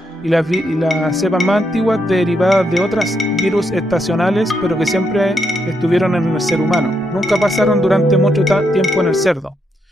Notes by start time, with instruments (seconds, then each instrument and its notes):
Already playing: ambient pad E3 B3 D4 G4
0.54 high woodblock
0.91 high woodblock
1.40 high woodblock
1.65 ambient pad A#2 A3
2.52 high woodblock
2.77 high woodblock
3.01 high woodblock
3.20 high woodblock
3.39 high woodblock
3.63 ambient pad B2 D#4 F#4
4.50 high woodblock
4.87 high woodblock
5.37 high woodblock
5.43 high woodblock
5.49 high woodblock
5.56 high woodblock
5.62 ambient pad C#3 A3 E4
6.49 high woodblock
6.73 high woodblock
7.23 high woodblock
7.29 high woodblock
7.36 high woodblock
7.42 high woodblock
7.48 high woodblock
7.50 high woodblock
7.53 high woodblock
7.55 high woodblock
7.58 ambient pad D3 B3 G4, soft synth lead B4, high woodblock
8.34 soft synth lead A4
8.47 high woodblock
8.84 high woodblock
8.88 high woodblock
8.92 high woodblock
9.09 soft synth lead G4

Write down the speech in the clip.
y las, cepas más antiguas derivadas de otras virus estacionales, pero que siempre estuvieron en el ser humano. Nunca pasaron durante mucho tiempo en el cerdo.